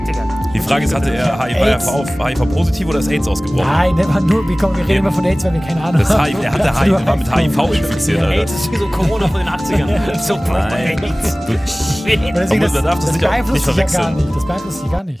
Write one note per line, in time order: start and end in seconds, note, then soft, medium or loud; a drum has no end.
0.00 0.62 A1 medium
0.00 14.99 D3 medium
0.00 0.68 F3 medium
0.00 0.13 A3 loud
0.00 0.68 A3 medium
0.00 14.99 A3 medium
0.00 0.30 C4 loud
0.00 0.69 C4 medium
0.00 3.15 C4 medium
0.00 0.57 D4 medium
0.00 0.70 D4 medium
0.00 3.21 E4 loud
0.00 0.67 F4 loud
0.00 0.91 F4 medium
0.00 3.19 G4 loud
0.00 1.10 A4 medium
0.00 1.84 C5 medium
0.00 0.69 A5 loud
0.00 darbuka ka soft
0.14 2.52 A3 loud
0.14 closed hi-hat medium
0.14 shaker medium
0.29 1.41 C4 medium
0.29 darbuka tek medium
0.29 shaker soft
0.41 kick loud
0.41 shaker soft
0.57 0.96 D4 medium
0.57 darbuka dum medium
0.68 0.93 F3 medium
0.68 0.94 A3 medium
0.68 0.94 C4 medium
0.68 0.95 D4 loud
0.68 0.95 G5 loud
0.68 closed hi-hat loud
0.68 shaker medium
0.85 0.93 D2 medium
0.85 1.58 E4 medium
0.85 darbuka dum medium
0.85 shaker soft
0.95 1.78 E3 loud
0.95 1.76 F3 medium
0.95 1.77 A3 medium
0.95 1.78 C4 medium
0.95 1.68 D4 medium
0.95 2.88 F5 loud
0.95 kick loud
0.95 shaker soft
1.13 2.80 A4 medium
1.24 closed hi-hat loud
1.24 shaker medium
1.41 3.63 C4 loud
1.41 darbuka ka soft
1.41 shaker soft
1.52 3.74 F4 medium
1.52 kick loud
1.52 shaker soft
1.69 1.76 D2 medium
1.69 2.35 D4 medium
1.79 2.88 F3 medium
1.79 2.89 A3 medium
1.79 2.89 C4 medium
1.79 2.90 F4 loud
1.79 closed hi-hat loud
1.79 darbuka ka medium
1.79 shaker medium
1.96 darbuka dum medium
1.96 shaker soft
2.08 4.06 C5 medium
2.08 finger snap medium
2.08 kick loud
2.08 darbuka tek soft
2.08 shaker soft
2.23 darbuka dum medium
2.35 2.46 C2 loud
2.35 3.19 D4 loud
2.35 closed hi-hat medium
2.35 darbuka tek medium
2.35 shaker medium
2.52 2.65 F2 medium
2.52 4.58 A3 loud
2.52 shaker soft
2.64 3.12 A1 loud
2.64 kick loud
2.64 shaker soft
2.80 3.35 A4 medium
2.90 3.16 F3 medium
2.90 3.16 A3 medium
2.90 3.17 C4 medium
2.90 3.17 D4 loud
2.90 closed hi-hat loud
2.90 darbuka ka medium
2.90 darbuka tek medium
2.90 shaker medium
3.07 5.43 G4 loud
3.07 shaker soft
3.17 3.81 D2 loud
3.17 12.07 C3 medium
3.17 3.99 F3 loud
3.17 4.00 A3 medium
3.17 4.00 C4 medium
3.17 3.90 D4 medium
3.17 4.30 C6 loud
3.17 14.99 E6 medium
3.17 kick loud
3.17 shaker soft
3.21 4.01 E4 loud
3.35 5.55 A4 medium
3.47 closed hi-hat medium
3.47 shaker medium
3.63 4.74 C4 loud
3.63 shaker soft
3.75 5.36 F4 medium
3.75 kick loud
3.75 shaker soft
3.91 4.32 D2 medium
3.91 5.01 D4 medium
4.01 5.10 F3 medium
4.01 5.11 A3 medium
4.01 5.11 C4 medium
4.01 closed hi-hat medium
4.01 darbuka ka medium
4.01 shaker medium
4.05 5.12 F4 medium
4.18 darbuka dum medium
4.18 shaker soft
4.30 4.40 G2 medium
4.30 6.28 C5 medium
4.30 4.35 C6 loud
4.30 finger snap medium
4.30 kick loud
4.30 shaker soft
4.34 4.85 B5 loud
4.47 5.07 A1 medium
4.47 darbuka ka soft
4.58 6.80 A3 loud
4.58 closed hi-hat medium
4.58 shaker medium
4.74 5.85 C4 medium
4.74 darbuka tek medium
4.74 shaker soft
4.86 5.38 A5 loud
4.86 4.91 B5 loud
4.86 kick loud
4.86 shaker soft
5.02 5.41 D4 medium
5.02 darbuka dum loud
5.13 5.38 F3 medium
5.13 5.39 A3 medium
5.13 5.39 C4 medium
5.13 5.39 D4 loud
5.13 closed hi-hat medium
5.13 shaker medium
5.30 5.37 D2 medium
5.30 6.02 E4 medium
5.30 darbuka dum medium
5.30 shaker soft
5.39 6.21 F3 medium
5.39 6.22 A3 medium
5.39 6.22 C4 medium
5.39 6.13 D4 medium
5.39 6.23 E4 loud
5.39 6.26 G5 loud
5.39 kick loud
5.39 shaker soft
5.57 7.77 A4 medium
5.70 closed hi-hat loud
5.70 shaker medium
5.85 6.97 C4 loud
5.85 darbuka ka soft
5.85 shaker soft
5.96 7.59 F4 medium
5.96 kick loud
5.96 shaker soft
6.13 6.20 D2 medium
6.13 7.24 D4 medium
6.22 7.32 F3 medium
6.22 7.33 A3 medium
6.22 7.33 C4 medium
6.22 7.36 F5 medium
6.22 closed hi-hat loud
6.22 darbuka ka medium
6.22 shaker medium
6.27 7.34 F4 loud
6.41 darbuka dum medium
6.41 shaker soft
6.53 6.62 D2 medium
6.53 8.51 C5 medium
6.53 finger snap medium
6.53 kick loud
6.53 shaker soft
6.69 6.76 D1 medium
6.69 darbuka dum loud
6.80 6.90 D2 medium
6.80 9.02 A3 loud
6.80 closed hi-hat medium
6.80 darbuka tek medium
6.80 shaker medium
6.97 8.08 C4 medium
6.97 shaker soft
7.08 kick loud
7.08 shaker soft
7.25 7.64 D4 medium
7.35 7.46 D2 loud
7.35 7.60 F3 medium
7.35 7.61 A3 medium
7.35 7.61 C4 medium
7.35 7.61 D4 loud
7.35 closed hi-hat medium
7.35 darbuka ka medium
7.35 darbuka tek medium
7.35 shaker medium
7.53 8.25 E4 medium
7.53 shaker soft
7.62 8.25 D2 medium
7.62 8.43 F3 loud
7.62 8.44 A3 medium
7.62 8.45 C4 medium
7.62 8.35 D4 medium
7.62 8.05 D5 loud
7.62 kick loud
7.62 shaker soft
7.66 8.45 E4 loud
7.80 10.00 A4 medium
7.92 closed hi-hat medium
7.92 shaker medium
8.08 9.18 C4 loud
8.08 8.45 D5 loud
8.08 shaker soft
8.19 9.81 F4 medium
8.19 kick loud
8.19 shaker soft
8.36 8.77 D2 medium
8.36 9.47 D4 medium
8.45 9.54 F3 medium
8.45 9.55 A3 medium
8.45 9.56 C4 medium
8.45 9.56 F4 loud
8.45 8.60 A#5 loud
8.45 closed hi-hat medium
8.45 darbuka ka medium
8.45 shaker medium
8.60 9.27 B5 loud
8.60 darbuka dum medium
8.64 shaker soft
8.75 8.85 G2 medium
8.75 10.73 C5 medium
8.75 finger snap medium
8.75 kick loud
8.75 shaker soft
8.91 9.51 A1 medium
8.91 darbuka ka soft
9.03 11.68 A3 loud
9.03 closed hi-hat medium
9.03 shaker medium
9.19 10.30 C4 medium
9.19 darbuka tek medium
9.19 shaker soft
9.31 9.88 A5 loud
9.31 kick loud
9.31 shaker soft
9.47 9.86 D4 medium
9.47 darbuka dum loud
9.58 9.83 F3 medium
9.58 9.83 A3 medium
9.58 9.84 C4 medium
9.58 9.84 D4 loud
9.58 closed hi-hat medium
9.58 shaker medium
9.75 9.82 D2 medium
9.75 10.48 E4 medium
9.75 darbuka dum medium
9.75 shaker soft
9.85 10.68 E3 loud
9.85 10.66 F3 medium
9.85 10.66 A3 medium
9.85 10.67 C4 medium
9.85 10.58 D4 medium
9.85 10.42 F5 loud
9.85 kick loud
9.85 shaker soft
10.02 11.52 A4 medium
10.14 closed hi-hat medium
10.14 shaker medium
10.30 12.51 C4 loud
10.30 darbuka ka soft
10.30 shaker soft
10.42 12.64 F4 medium
10.42 10.47 F5 medium
10.42 kick loud
10.42 shaker soft
10.46 10.97 E5 loud
10.58 10.65 D2 medium
10.58 11.41 D4 medium
10.68 11.77 F3 medium
10.68 11.78 A3 medium
10.68 11.78 C4 medium
10.68 closed hi-hat medium
10.68 darbuka ka medium
10.68 darbuka tek soft
10.68 shaker medium
10.72 11.79 F4 loud
10.86 darbuka dum medium
10.86 shaker soft
10.97 11.07 D2 medium
10.97 12.95 C5 medium
10.97 11.03 G5 medium
10.97 finger snap medium
10.97 kick loud
10.97 darbuka tek soft
10.97 shaker soft
11.02 11.55 F5 loud
11.13 11.20 D1 medium
11.13 darbuka dum loud
11.24 11.35 D2 medium
11.24 13.10 D5 medium
11.24 closed hi-hat medium
11.24 darbuka tek medium
11.24 shaker medium
11.41 11.96 D4 medium
11.41 shaker soft
11.53 12.24 A4 medium
11.53 12.11 G5 loud
11.53 kick loud
11.53 shaker soft
11.69 13.47 A3 medium
11.79 11.90 D2 medium
11.79 12.05 F3 loud
11.79 12.05 A3 medium
11.79 12.06 C4 medium
11.79 12.06 D4 loud
11.79 closed hi-hat medium
11.79 darbuka ka medium
11.79 darbuka tek medium
11.79 shaker medium
11.97 12.08 D4 medium
11.97 shaker soft
12.07 12.70 D2 loud
12.07 12.90 E3 loud
12.07 12.88 F3 medium
12.07 12.89 A3 medium
12.07 12.89 C4 medium
12.07 12.80 D4 medium
12.07 14.99 D5 loud
12.07 12.66 F5 loud
12.07 kick loud
12.07 shaker soft
12.24 14.44 A4 medium
12.36 closed hi-hat medium
12.36 shaker medium
12.52 13.63 C4 loud
12.52 shaker soft
12.64 14.25 F4 medium
12.64 13.19 A5 loud
12.64 kick loud
12.64 shaker soft
12.80 13.21 D2 medium
12.80 13.91 D4 medium
12.89 13.99 F3 medium
12.89 13.99 A3 medium
12.89 14.00 C4 medium
12.89 closed hi-hat medium
12.89 darbuka ka medium
12.89 shaker medium
12.93 14.01 F4 medium
13.08 darbuka dum medium
13.08 shaker soft
13.19 13.29 G2 medium
13.19 14.99 C5 medium
13.19 13.30 A#5 medium
13.19 finger snap medium
13.19 kick loud
13.19 shaker soft
13.30 14.00 B5 medium
13.36 13.95 A1 medium
13.36 darbuka ka soft
13.47 14.99 A3 medium
13.47 closed hi-hat medium
13.47 shaker medium
13.63 14.74 C4 medium
13.63 darbuka tek medium
13.63 shaker soft
13.75 kick loud
13.75 shaker soft
13.91 14.30 D4 medium
13.91 darbuka dum loud
14.01 14.27 F3 loud
14.01 14.27 A3 medium
14.01 14.28 C4 medium
14.01 14.28 D4 loud
14.01 closed hi-hat medium
14.01 shaker medium
14.19 14.26 D2 medium
14.19 14.92 E4 medium
14.19 darbuka dum medium
14.19 shaker soft
14.28 14.99 F3 medium
14.28 14.99 A3 medium
14.28 14.99 C4 medium
14.28 14.99 D4 medium
14.28 14.99 E4 loud
14.28 14.85 C6 loud
14.28 kick medium
14.28 shaker soft
14.47 14.99 A4 medium
14.58 closed hi-hat medium
14.58 shaker medium
14.74 14.99 C4 loud
14.74 darbuka ka soft
14.74 shaker soft
14.85 14.99 F4 medium
14.85 14.90 C6 loud
14.85 kick loud
14.85 shaker soft
14.89 14.99 B5 loud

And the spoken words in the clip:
Digga. Die Frage ist, hatte er AIDS. HIV-positiv oder ist AIDS ausgebrochen? Nein, der war nur, wir, kommen, wir reden Eben. immer von AIDS, weil wir keine Ahnung Das HIV, er hatte HIV, war mit HIV infiziert, Ja, Alter. AIDS ist wie so Corona von den 80ern. So, Nein. AIDS. Du. Und deswegen, muss- man darf das nicht- beeinflusst nicht dich ja gar verwechseln. nicht. Das beeinflusst dich gar nicht.